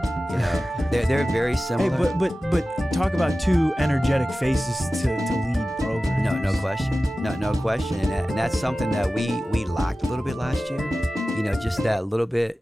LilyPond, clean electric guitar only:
\new Staff \with { instrumentName = "Clean electric guitar" } { \time 4/4 \key d \minor \tempo 4 = 120 a'8 bes'16 a'8 a'16 g'8 a'16 a'8 g'16 a'8 c''16 bes'16 | a'8 g'16 g'8 a'16 g'8 r16 g'8 a'16 g'8 a'16 g'16 | a'8 bes'16 a'8 a'16 g'8 a'16 a'8 g'16 a'8 c''16 bes'16 | a'8 g'16 g'8 a'16 g'8 a'16 g'8 a'16 g'8 a'16 g'16 |
a'16 g'16 a'8 c''16 bes'16 a'8 r8 a'16 bes'16 c''16 a'16 g'8 | a'16 c''16 d''8 d''8 c''16 d''8 c''8 r8. c''16 d''16 | }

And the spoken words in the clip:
You know, they're they're very similar. Hey, but but but talk about two energetic faces to to lead programs. No, no question. No, no question. And that, and that's something that we we lacked a little bit last year. You know, just that little bit.